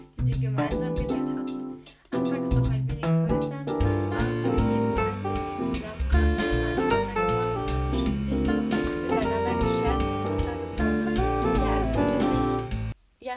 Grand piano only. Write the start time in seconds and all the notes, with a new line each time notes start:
0.69 E3 A3 D4 G4 B4
1.08 D3 G3 C4 F4 A4
2.13 C3 F3 B3 E4 G4
3.29 E3 A3 D4 G4 B4
3.67 E3 D4 G4 A4 A#4
4.43 D3 G3 C4 F4 A#4
5.58 C3 F3 A#3 E4 G4
6.76 D3 G3 C4 F4 A4
7.92 C3 F3 A#3 E4 G4
8.30 D3 G3 C4 F4 A#4
9.08 D3 G3 C4 F4 A4
9.47 C3 F3 A#3 E4 G4
10.24 E3 D4 G4 A4 A#4
11.42 C3 F3 A#3 E4 G4
11.94 C#3 F#3 B3 E4 G#4
12.19 D3 G3 C4 F4 A4